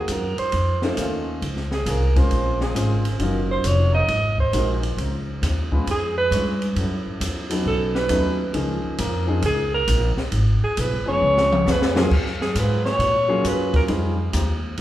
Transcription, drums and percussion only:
0.08 hi-hat pedal, ride
0.38 ride
0.52 ride
0.82 snare
0.97 hi-hat pedal, ride
1.42 ride
1.56 snare
1.71 snare
1.86 hi-hat pedal, ride
2.16 kick, ride
2.31 ride
2.61 snare
2.76 hi-hat pedal, ride
3.05 ride
3.19 ride
3.64 hi-hat pedal, ride
4.08 ride
4.38 kick
4.53 hi-hat pedal, ride
4.83 ride
4.98 ride
5.43 snare, hi-hat pedal, ride
5.72 kick
5.87 ride
6.32 hi-hat pedal, ride
6.62 ride
6.76 ride
7.21 hi-hat pedal, ride
7.50 ride
7.95 snare
8.09 hi-hat pedal, ride
8.54 ride
8.98 hi-hat pedal, ride
9.42 ride
9.87 hi-hat pedal, ride
10.17 snare
10.32 ride
10.77 hi-hat pedal, ride
11.37 snare
11.52 high tom
11.67 snare, hi-hat pedal
11.82 snare
11.96 snare
12.11 kick, crash
12.26 snare
12.41 snare
12.55 hi-hat pedal, ride
12.85 snare
13.00 ride
13.44 hi-hat pedal, ride
13.74 kick, ride
13.88 ride
14.33 hi-hat pedal, ride
14.77 ride

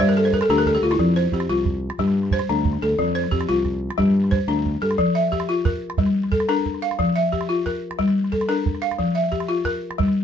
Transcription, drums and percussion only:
0.08 calabash click
0.25 calabash click
0.33 calabash thump
0.41 calabash click
0.66 calabash thump
0.75 calabash click
0.91 calabash click
0.99 calabash thump
1.32 calabash thump
1.40 calabash click
1.65 calabash thump
1.90 calabash click
1.99 calabash thump
2.07 calabash click
2.23 calabash click
2.31 calabash thump
2.39 calabash click
2.65 calabash thump
2.73 calabash click
2.98 calabash thump
3.24 calabash click
3.32 calabash thump
3.41 calabash click
3.65 calabash thump, calabash click
3.90 calabash click
4.00 calabash thump
4.24 calabash click
4.32 calabash thump
4.66 calabash thump
4.91 calabash click
4.98 calabash thump
5.33 calabash thump
5.40 calabash click
5.65 calabash thump
5.90 calabash click
5.98 calabash thump
6.06 calabash click
6.24 calabash click
6.32 calabash thump
6.40 calabash click
6.66 calabash thump
6.74 calabash click
6.91 calabash click
6.99 calabash thump
7.33 calabash thump
7.41 calabash click
7.66 calabash thump
7.91 calabash click
7.99 calabash thump
8.08 calabash click
8.24 calabash click
8.33 calabash thump
8.41 calabash click
8.66 calabash thump
8.75 calabash click
8.91 calabash click
8.99 calabash thump
9.32 calabash thump
9.40 calabash click
9.65 calabash thump
9.91 calabash click
10.00 calabash thump
10.08 calabash click

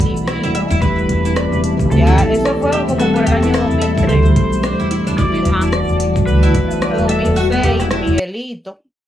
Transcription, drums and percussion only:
0.00 kick, closed hi-hat
0.17 cabasa
0.28 cross-stick, cabasa
0.44 cabasa
0.55 closed hi-hat
0.71 cabasa
0.82 kick, cabasa
0.98 cabasa
1.09 kick, closed hi-hat
1.26 cabasa
1.36 cross-stick, cabasa
1.53 cabasa
1.64 closed hi-hat
1.79 kick, cabasa
1.91 cabasa
2.07 cabasa
2.18 kick, closed hi-hat
2.35 cabasa
2.46 cross-stick, cabasa
2.62 cabasa
2.73 closed hi-hat
2.89 cabasa
3.00 cabasa
3.16 cabasa
3.27 kick, closed hi-hat
3.43 cross-stick, cabasa
3.54 cross-stick, cabasa
3.71 cabasa
3.82 closed hi-hat
3.98 kick, cabasa
4.09 cabasa
4.25 cabasa
4.36 kick, closed hi-hat
4.53 cabasa
4.64 cross-stick, cabasa
4.80 cabasa
4.91 closed hi-hat
5.07 cabasa
5.18 kick, cabasa
5.35 cabasa
5.45 kick, closed hi-hat
5.62 cabasa
5.73 cross-stick, cabasa
5.89 cabasa
6.00 closed hi-hat
6.16 kick, cabasa
6.28 cabasa
6.44 cabasa
6.54 kick, closed hi-hat
6.71 cabasa
6.82 cross-stick, cabasa
6.98 cabasa
7.09 closed hi-hat
7.25 cabasa
7.37 cabasa
7.53 cabasa
7.63 kick, closed hi-hat
7.80 cross-stick, cabasa
7.91 cross-stick, cabasa
8.07 cabasa

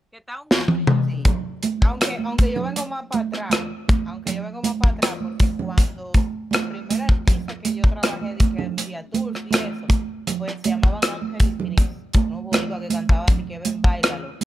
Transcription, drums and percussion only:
0.51 snare
0.68 high tom
0.87 mid tom
1.25 kick, closed hi-hat, muted conga, low conga
1.63 closed hi-hat, high conga
1.82 kick
2.01 cross-stick, closed hi-hat
2.18 high conga
2.38 kick, closed hi-hat, high conga
2.56 low conga
2.76 closed hi-hat, muted conga
3.12 closed hi-hat, muted conga, high conga
3.34 cross-stick
3.50 cross-stick, closed hi-hat, high conga
3.88 kick, closed hi-hat, muted conga, high conga
4.26 closed hi-hat, muted conga, low conga
4.63 closed hi-hat, muted conga, high conga
4.84 kick
5.02 cross-stick, closed hi-hat, muted conga
5.20 high conga
5.40 kick, closed hi-hat, high conga
5.59 low conga
5.78 kick, closed hi-hat, muted conga
6.14 kick, closed hi-hat, high conga
6.51 cross-stick, closed hi-hat, muted conga, high conga
6.90 closed hi-hat, muted conga, high conga
7.09 kick
7.28 kick, closed hi-hat, low conga
7.48 cross-stick
7.65 closed hi-hat, high conga
7.84 kick
8.03 cross-stick, closed hi-hat, muted conga
8.21 high conga
8.40 kick, closed hi-hat, muted conga, high conga
8.59 low conga
8.77 closed hi-hat, muted conga
9.14 closed hi-hat, high conga
9.35 cross-stick
9.51 cross-stick, closed hi-hat, muted conga, high conga
9.89 kick, closed hi-hat, high conga
10.27 closed hi-hat, muted conga, low conga
10.48 cross-stick
10.64 closed hi-hat, muted conga, high conga
10.83 kick
11.02 cross-stick, closed hi-hat, muted conga
11.22 high conga
11.40 kick, closed hi-hat, high conga
11.60 low conga
11.78 kick, closed hi-hat, muted conga
12.13 kick, closed hi-hat, muted conga, high conga
12.52 cross-stick, closed hi-hat, muted conga, high conga
12.90 closed hi-hat, muted conga, high conga
13.09 kick
13.28 kick, closed hi-hat, low conga
13.65 closed hi-hat, high conga
13.84 kick
14.03 cross-stick, closed hi-hat

